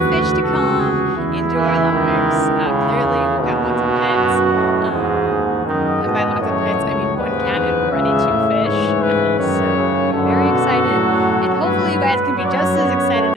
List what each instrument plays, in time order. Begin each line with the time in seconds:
Already playing: flugelhorn F#4, trumpet B4
0.07 bass trombone D2
0.43 bass trombone C#2, trumpet A4
0.80 trumpet G#4
1.17 bass trombone E2, flugelhorn E4
1.55 trombone E3
1.92 bass trombone C#2, trombone D#3
2.29 bass trombone C#2
2.67 bass trombone C#2, trombone C#3
3.04 bass trombone E2
3.41 bass trombone D#2, trombone B2, flugelhorn F#4
4.17 bass trombone F#2
4.54 trombone A2
4.91 bass trombone E2, trombone G#2, flugelhorn G#4
5.29 bass trombone D#2
5.66 bass trombone F#2, trombone D#3, trumpet D#5
6.04 bass trombone G#2, trombone B2
6.41 bass trombone F#2, trombone A2, trumpet C#5
6.80 bass trombone C#2
7.17 bass trombone D#2, trombone G#2, trumpet B4
7.55 bass trombone E2
7.92 bass trombone C#2, trombone C#3, trumpet E5
8.29 bass trombone A2
8.66 bass trombone G#2, trombone E3, trumpet C#5
9.02 trumpet B4
9.39 bass trombone F#2, trombone D#3, trumpet C#5
9.77 trombone C#3
10.13 bass trombone F#2, trombone D3, flugelhorn F#4, trumpet A4
10.50 bass trombone B2
10.87 bass trombone A2, trombone F#3
11.62 bass trombone G2, flugelhorn E4, trumpet B4
12.01 flugelhorn B4
12.38 bass trombone F#2, trombone F#3, trumpet C#5, flugelhorn C#5
12.45 trumpet D5
12.52 trumpet C#5
12.76 trombone B3
13.14 trombone A3